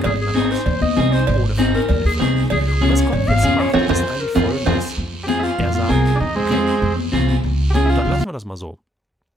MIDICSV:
0, 0, Header, 1, 6, 480
1, 0, Start_track
1, 0, Key_signature, -4, "minor"
1, 0, Tempo, 307850
1, 78, Time_signature, 4, 2, 24, 8
1, 12851, End_track
2, 0, Start_track
2, 0, Title_t, "Clarinet"
2, 0, Program_c, 0, 71
2, 83, Note_on_c, 0, 68, 83
2, 190, Note_off_c, 0, 68, 0
2, 332, Note_on_c, 0, 68, 83
2, 801, Note_on_c, 0, 72, 91
2, 824, Note_off_c, 0, 68, 0
2, 1263, Note_off_c, 0, 72, 0
2, 1273, Note_on_c, 0, 75, 102
2, 1753, Note_on_c, 0, 72, 95
2, 1777, Note_off_c, 0, 75, 0
2, 1982, Note_off_c, 0, 72, 0
2, 1992, Note_on_c, 0, 72, 82
2, 2218, Note_off_c, 0, 72, 0
2, 2722, Note_on_c, 0, 70, 91
2, 3166, Note_off_c, 0, 70, 0
2, 3209, Note_on_c, 0, 68, 80
2, 3315, Note_off_c, 0, 68, 0
2, 3452, Note_on_c, 0, 68, 78
2, 3780, Note_off_c, 0, 68, 0
2, 3919, Note_on_c, 0, 68, 97
2, 4027, Note_off_c, 0, 68, 0
2, 4160, Note_on_c, 0, 68, 90
2, 4626, Note_on_c, 0, 73, 105
2, 4649, Note_off_c, 0, 68, 0
2, 5113, Note_on_c, 0, 77, 121
2, 5136, Note_off_c, 0, 73, 0
2, 5602, Note_on_c, 0, 73, 111
2, 5626, Note_off_c, 0, 77, 0
2, 5809, Note_off_c, 0, 73, 0
2, 5818, Note_on_c, 0, 73, 99
2, 5930, Note_off_c, 0, 73, 0
2, 6072, Note_on_c, 0, 72, 98
2, 6547, Note_on_c, 0, 70, 103
2, 6570, Note_off_c, 0, 72, 0
2, 7036, Note_on_c, 0, 73, 88
2, 7059, Note_off_c, 0, 70, 0
2, 7244, Note_off_c, 0, 73, 0
2, 7253, Note_on_c, 0, 72, 80
2, 7598, Note_off_c, 0, 72, 0
2, 12851, End_track
3, 0, Start_track
3, 0, Title_t, "Clean electric guitar"
3, 0, Program_c, 1, 27
3, 537, Note_on_c, 1, 60, 75
3, 545, Note_on_c, 1, 63, 63
3, 556, Note_on_c, 1, 68, 72
3, 884, Note_off_c, 1, 60, 0
3, 889, Note_off_c, 1, 63, 0
3, 891, Note_off_c, 1, 68, 0
3, 1506, Note_on_c, 1, 60, 68
3, 1512, Note_on_c, 1, 63, 70
3, 1520, Note_on_c, 1, 68, 82
3, 1848, Note_off_c, 1, 60, 0
3, 1851, Note_off_c, 1, 63, 0
3, 1855, Note_off_c, 1, 68, 0
3, 2462, Note_on_c, 1, 60, 88
3, 2467, Note_on_c, 1, 63, 82
3, 2479, Note_on_c, 1, 68, 83
3, 2806, Note_off_c, 1, 60, 0
3, 2810, Note_off_c, 1, 63, 0
3, 2812, Note_off_c, 1, 68, 0
3, 3416, Note_on_c, 1, 60, 69
3, 3428, Note_on_c, 1, 63, 52
3, 3428, Note_on_c, 1, 68, 78
3, 3764, Note_off_c, 1, 60, 0
3, 3767, Note_off_c, 1, 63, 0
3, 3769, Note_off_c, 1, 68, 0
3, 4386, Note_on_c, 1, 61, 81
3, 4394, Note_on_c, 1, 68, 82
3, 4396, Note_on_c, 1, 65, 59
3, 4728, Note_off_c, 1, 61, 0
3, 4730, Note_off_c, 1, 65, 0
3, 4732, Note_off_c, 1, 68, 0
3, 5352, Note_on_c, 1, 61, 71
3, 5363, Note_on_c, 1, 65, 64
3, 5372, Note_on_c, 1, 68, 86
3, 5692, Note_off_c, 1, 61, 0
3, 5694, Note_off_c, 1, 65, 0
3, 5700, Note_off_c, 1, 68, 0
3, 5832, Note_on_c, 1, 60, 109
3, 5840, Note_on_c, 1, 65, 94
3, 5843, Note_on_c, 1, 68, 87
3, 5989, Note_off_c, 1, 68, 0
3, 5990, Note_off_c, 1, 60, 0
3, 5991, Note_off_c, 1, 65, 0
3, 6081, Note_on_c, 1, 65, 93
3, 6081, Note_on_c, 1, 68, 79
3, 6084, Note_on_c, 1, 60, 95
3, 6230, Note_off_c, 1, 68, 0
3, 6233, Note_off_c, 1, 65, 0
3, 6235, Note_off_c, 1, 60, 0
3, 6780, Note_on_c, 1, 60, 84
3, 6789, Note_on_c, 1, 65, 89
3, 6792, Note_on_c, 1, 68, 84
3, 6941, Note_off_c, 1, 60, 0
3, 6944, Note_off_c, 1, 68, 0
3, 6945, Note_off_c, 1, 65, 0
3, 7262, Note_on_c, 1, 60, 88
3, 7273, Note_on_c, 1, 65, 90
3, 7281, Note_on_c, 1, 68, 86
3, 7424, Note_off_c, 1, 60, 0
3, 7427, Note_off_c, 1, 65, 0
3, 7427, Note_off_c, 1, 68, 0
3, 8216, Note_on_c, 1, 60, 69
3, 8226, Note_on_c, 1, 65, 62
3, 8234, Note_on_c, 1, 68, 78
3, 8561, Note_off_c, 1, 60, 0
3, 8567, Note_off_c, 1, 65, 0
3, 8571, Note_off_c, 1, 68, 0
3, 9171, Note_on_c, 1, 60, 69
3, 9177, Note_on_c, 1, 65, 63
3, 9183, Note_on_c, 1, 70, 70
3, 9519, Note_off_c, 1, 60, 0
3, 9523, Note_off_c, 1, 65, 0
3, 9523, Note_off_c, 1, 70, 0
3, 10135, Note_on_c, 1, 60, 68
3, 10148, Note_on_c, 1, 68, 80
3, 10149, Note_on_c, 1, 65, 54
3, 10483, Note_off_c, 1, 60, 0
3, 10485, Note_off_c, 1, 65, 0
3, 10487, Note_off_c, 1, 68, 0
3, 11100, Note_on_c, 1, 60, 84
3, 11113, Note_on_c, 1, 65, 75
3, 11123, Note_on_c, 1, 68, 95
3, 11443, Note_off_c, 1, 60, 0
3, 11450, Note_off_c, 1, 65, 0
3, 11455, Note_off_c, 1, 68, 0
3, 12070, Note_on_c, 1, 61, 73
3, 12074, Note_on_c, 1, 65, 61
3, 12092, Note_on_c, 1, 68, 74
3, 12409, Note_off_c, 1, 61, 0
3, 12413, Note_off_c, 1, 65, 0
3, 12416, Note_off_c, 1, 68, 0
3, 12851, End_track
4, 0, Start_track
4, 0, Title_t, "Transistor combo organ"
4, 0, Program_c, 2, 18
4, 8163, Note_on_c, 2, 67, 68
4, 8201, Note_off_c, 2, 67, 0
4, 8240, Note_on_c, 2, 68, 100
4, 8404, Note_on_c, 2, 64, 61
4, 8441, Note_off_c, 2, 64, 0
4, 8471, Note_off_c, 2, 68, 0
4, 8471, Note_on_c, 2, 65, 88
4, 8938, Note_off_c, 2, 65, 0
4, 8959, Note_on_c, 2, 65, 85
4, 9184, Note_on_c, 2, 68, 83
4, 9190, Note_off_c, 2, 65, 0
4, 9595, Note_on_c, 2, 62, 56
4, 9634, Note_off_c, 2, 62, 0
4, 9655, Note_off_c, 2, 68, 0
4, 9669, Note_on_c, 2, 63, 83
4, 9905, Note_off_c, 2, 63, 0
4, 9905, Note_on_c, 2, 56, 67
4, 9920, Note_on_c, 2, 60, 79
4, 10808, Note_off_c, 2, 56, 0
4, 10849, Note_off_c, 2, 60, 0
4, 12010, Note_on_c, 2, 67, 71
4, 12046, Note_off_c, 2, 67, 0
4, 12072, Note_on_c, 2, 68, 102
4, 12247, Note_on_c, 2, 64, 68
4, 12283, Note_off_c, 2, 64, 0
4, 12306, Note_off_c, 2, 68, 0
4, 12310, Note_on_c, 2, 65, 95
4, 12774, Note_off_c, 2, 65, 0
4, 12793, Note_on_c, 2, 65, 88
4, 12851, Note_off_c, 2, 65, 0
4, 12851, End_track
5, 0, Start_track
5, 0, Title_t, "Upright bass"
5, 0, Program_c, 3, 32
5, 76, Note_on_c, 3, 32, 91
5, 845, Note_off_c, 3, 32, 0
5, 1032, Note_on_c, 3, 39, 104
5, 1226, Note_off_c, 3, 39, 0
5, 1269, Note_on_c, 3, 39, 91
5, 1465, Note_off_c, 3, 39, 0
5, 1516, Note_on_c, 3, 36, 84
5, 1901, Note_off_c, 3, 36, 0
5, 1994, Note_on_c, 3, 32, 94
5, 2763, Note_off_c, 3, 32, 0
5, 2956, Note_on_c, 3, 39, 107
5, 3149, Note_off_c, 3, 39, 0
5, 3192, Note_on_c, 3, 39, 97
5, 3387, Note_off_c, 3, 39, 0
5, 3432, Note_on_c, 3, 36, 88
5, 3818, Note_off_c, 3, 36, 0
5, 3916, Note_on_c, 3, 37, 96
5, 4684, Note_off_c, 3, 37, 0
5, 4875, Note_on_c, 3, 32, 105
5, 5068, Note_off_c, 3, 32, 0
5, 5113, Note_on_c, 3, 32, 96
5, 5307, Note_off_c, 3, 32, 0
5, 5351, Note_on_c, 3, 41, 94
5, 5737, Note_off_c, 3, 41, 0
5, 5837, Note_on_c, 3, 41, 92
5, 6015, Note_off_c, 3, 41, 0
5, 6079, Note_on_c, 3, 41, 86
5, 6257, Note_off_c, 3, 41, 0
5, 6800, Note_on_c, 3, 41, 94
5, 6977, Note_off_c, 3, 41, 0
5, 7274, Note_on_c, 3, 41, 89
5, 7453, Note_off_c, 3, 41, 0
5, 7753, Note_on_c, 3, 41, 92
5, 8522, Note_off_c, 3, 41, 0
5, 8709, Note_on_c, 3, 41, 96
5, 9095, Note_off_c, 3, 41, 0
5, 9192, Note_on_c, 3, 36, 88
5, 9577, Note_off_c, 3, 36, 0
5, 9670, Note_on_c, 3, 41, 90
5, 10440, Note_off_c, 3, 41, 0
5, 10633, Note_on_c, 3, 41, 100
5, 11018, Note_off_c, 3, 41, 0
5, 11122, Note_on_c, 3, 36, 88
5, 11503, Note_off_c, 3, 36, 0
5, 11603, Note_on_c, 3, 37, 94
5, 12368, Note_off_c, 3, 37, 0
5, 12560, Note_on_c, 3, 37, 100
5, 12851, Note_off_c, 3, 37, 0
5, 12851, End_track
6, 0, Start_track
6, 0, Title_t, "Drums"
6, 65, Note_on_c, 9, 56, 104
6, 73, Note_on_c, 9, 64, 70
6, 85, Note_on_c, 9, 74, 71
6, 221, Note_off_c, 9, 56, 0
6, 229, Note_off_c, 9, 64, 0
6, 241, Note_off_c, 9, 74, 0
6, 554, Note_on_c, 9, 73, 72
6, 556, Note_on_c, 9, 63, 86
6, 710, Note_off_c, 9, 73, 0
6, 711, Note_off_c, 9, 63, 0
6, 793, Note_on_c, 9, 73, 72
6, 949, Note_off_c, 9, 73, 0
6, 1026, Note_on_c, 9, 56, 74
6, 1034, Note_on_c, 9, 64, 86
6, 1038, Note_on_c, 9, 74, 72
6, 1182, Note_off_c, 9, 56, 0
6, 1190, Note_off_c, 9, 64, 0
6, 1194, Note_off_c, 9, 74, 0
6, 1269, Note_on_c, 9, 63, 72
6, 1425, Note_off_c, 9, 63, 0
6, 1504, Note_on_c, 9, 66, 66
6, 1508, Note_on_c, 9, 63, 87
6, 1508, Note_on_c, 9, 64, 73
6, 1510, Note_on_c, 9, 73, 73
6, 1660, Note_off_c, 9, 66, 0
6, 1664, Note_off_c, 9, 63, 0
6, 1664, Note_off_c, 9, 64, 0
6, 1666, Note_off_c, 9, 73, 0
6, 1751, Note_on_c, 9, 73, 66
6, 1907, Note_off_c, 9, 73, 0
6, 1983, Note_on_c, 9, 56, 105
6, 1989, Note_on_c, 9, 64, 72
6, 1996, Note_on_c, 9, 74, 73
6, 2138, Note_off_c, 9, 56, 0
6, 2145, Note_off_c, 9, 64, 0
6, 2152, Note_off_c, 9, 74, 0
6, 2462, Note_on_c, 9, 63, 90
6, 2467, Note_on_c, 9, 73, 76
6, 2618, Note_off_c, 9, 63, 0
6, 2623, Note_off_c, 9, 73, 0
6, 2716, Note_on_c, 9, 73, 76
6, 2872, Note_off_c, 9, 73, 0
6, 2941, Note_on_c, 9, 56, 78
6, 2947, Note_on_c, 9, 64, 88
6, 2956, Note_on_c, 9, 74, 75
6, 3097, Note_off_c, 9, 56, 0
6, 3103, Note_off_c, 9, 64, 0
6, 3112, Note_off_c, 9, 74, 0
6, 3424, Note_on_c, 9, 66, 73
6, 3428, Note_on_c, 9, 63, 80
6, 3428, Note_on_c, 9, 64, 69
6, 3439, Note_on_c, 9, 73, 73
6, 3580, Note_off_c, 9, 66, 0
6, 3584, Note_off_c, 9, 63, 0
6, 3584, Note_off_c, 9, 64, 0
6, 3595, Note_off_c, 9, 73, 0
6, 3684, Note_on_c, 9, 73, 61
6, 3840, Note_off_c, 9, 73, 0
6, 3901, Note_on_c, 9, 56, 108
6, 3915, Note_on_c, 9, 64, 68
6, 3918, Note_on_c, 9, 74, 70
6, 4057, Note_off_c, 9, 56, 0
6, 4071, Note_off_c, 9, 64, 0
6, 4074, Note_off_c, 9, 74, 0
6, 4391, Note_on_c, 9, 63, 91
6, 4410, Note_on_c, 9, 73, 69
6, 4547, Note_off_c, 9, 63, 0
6, 4566, Note_off_c, 9, 73, 0
6, 4638, Note_on_c, 9, 73, 70
6, 4794, Note_off_c, 9, 73, 0
6, 4868, Note_on_c, 9, 64, 83
6, 4874, Note_on_c, 9, 56, 81
6, 4890, Note_on_c, 9, 74, 76
6, 5024, Note_off_c, 9, 64, 0
6, 5030, Note_off_c, 9, 56, 0
6, 5046, Note_off_c, 9, 74, 0
6, 5116, Note_on_c, 9, 63, 73
6, 5272, Note_off_c, 9, 63, 0
6, 5353, Note_on_c, 9, 63, 81
6, 5353, Note_on_c, 9, 64, 76
6, 5369, Note_on_c, 9, 73, 73
6, 5509, Note_off_c, 9, 63, 0
6, 5509, Note_off_c, 9, 64, 0
6, 5525, Note_off_c, 9, 73, 0
6, 5601, Note_on_c, 9, 73, 66
6, 5757, Note_off_c, 9, 73, 0
6, 5825, Note_on_c, 9, 65, 100
6, 5835, Note_on_c, 9, 64, 94
6, 5839, Note_on_c, 9, 74, 97
6, 5981, Note_off_c, 9, 65, 0
6, 5990, Note_off_c, 9, 64, 0
6, 5995, Note_off_c, 9, 74, 0
6, 6068, Note_on_c, 9, 65, 107
6, 6077, Note_on_c, 9, 64, 96
6, 6082, Note_on_c, 9, 74, 97
6, 6224, Note_off_c, 9, 65, 0
6, 6232, Note_off_c, 9, 64, 0
6, 6238, Note_off_c, 9, 74, 0
6, 6791, Note_on_c, 9, 65, 95
6, 6793, Note_on_c, 9, 64, 99
6, 6803, Note_on_c, 9, 74, 96
6, 6947, Note_off_c, 9, 65, 0
6, 6949, Note_off_c, 9, 64, 0
6, 6959, Note_off_c, 9, 74, 0
6, 7270, Note_on_c, 9, 65, 94
6, 7280, Note_on_c, 9, 74, 94
6, 7285, Note_on_c, 9, 64, 99
6, 7426, Note_off_c, 9, 65, 0
6, 7436, Note_off_c, 9, 74, 0
6, 7441, Note_off_c, 9, 64, 0
6, 7755, Note_on_c, 9, 74, 67
6, 7911, Note_off_c, 9, 74, 0
6, 7999, Note_on_c, 9, 63, 32
6, 8155, Note_off_c, 9, 63, 0
6, 8234, Note_on_c, 9, 73, 70
6, 8241, Note_on_c, 9, 63, 100
6, 8389, Note_off_c, 9, 73, 0
6, 8397, Note_off_c, 9, 63, 0
6, 8474, Note_on_c, 9, 73, 62
6, 8630, Note_off_c, 9, 73, 0
6, 8718, Note_on_c, 9, 63, 33
6, 8718, Note_on_c, 9, 64, 77
6, 8719, Note_on_c, 9, 74, 70
6, 8874, Note_off_c, 9, 63, 0
6, 8874, Note_off_c, 9, 64, 0
6, 8875, Note_off_c, 9, 74, 0
6, 8957, Note_on_c, 9, 63, 68
6, 9113, Note_off_c, 9, 63, 0
6, 9199, Note_on_c, 9, 63, 76
6, 9201, Note_on_c, 9, 73, 66
6, 9355, Note_off_c, 9, 63, 0
6, 9357, Note_off_c, 9, 73, 0
6, 9439, Note_on_c, 9, 73, 63
6, 9595, Note_off_c, 9, 73, 0
6, 9679, Note_on_c, 9, 74, 66
6, 9685, Note_on_c, 9, 64, 63
6, 9835, Note_off_c, 9, 74, 0
6, 9841, Note_off_c, 9, 64, 0
6, 9931, Note_on_c, 9, 63, 31
6, 10087, Note_off_c, 9, 63, 0
6, 10166, Note_on_c, 9, 63, 98
6, 10167, Note_on_c, 9, 73, 71
6, 10321, Note_off_c, 9, 63, 0
6, 10323, Note_off_c, 9, 73, 0
6, 10395, Note_on_c, 9, 73, 70
6, 10551, Note_off_c, 9, 73, 0
6, 10641, Note_on_c, 9, 74, 73
6, 10647, Note_on_c, 9, 63, 35
6, 10647, Note_on_c, 9, 64, 79
6, 10797, Note_off_c, 9, 74, 0
6, 10803, Note_off_c, 9, 63, 0
6, 10803, Note_off_c, 9, 64, 0
6, 10888, Note_on_c, 9, 63, 69
6, 11044, Note_off_c, 9, 63, 0
6, 11121, Note_on_c, 9, 73, 67
6, 11125, Note_on_c, 9, 63, 78
6, 11125, Note_on_c, 9, 64, 73
6, 11276, Note_off_c, 9, 73, 0
6, 11281, Note_off_c, 9, 63, 0
6, 11281, Note_off_c, 9, 64, 0
6, 11358, Note_on_c, 9, 73, 59
6, 11361, Note_on_c, 9, 63, 73
6, 11514, Note_off_c, 9, 73, 0
6, 11517, Note_off_c, 9, 63, 0
6, 11594, Note_on_c, 9, 74, 71
6, 11750, Note_off_c, 9, 74, 0
6, 11848, Note_on_c, 9, 63, 33
6, 12004, Note_off_c, 9, 63, 0
6, 12078, Note_on_c, 9, 73, 69
6, 12088, Note_on_c, 9, 63, 98
6, 12234, Note_off_c, 9, 73, 0
6, 12244, Note_off_c, 9, 63, 0
6, 12308, Note_on_c, 9, 73, 71
6, 12464, Note_off_c, 9, 73, 0
6, 12549, Note_on_c, 9, 74, 69
6, 12564, Note_on_c, 9, 63, 34
6, 12564, Note_on_c, 9, 64, 77
6, 12705, Note_off_c, 9, 74, 0
6, 12719, Note_off_c, 9, 63, 0
6, 12719, Note_off_c, 9, 64, 0
6, 12796, Note_on_c, 9, 63, 69
6, 12851, Note_off_c, 9, 63, 0
6, 12851, End_track
0, 0, End_of_file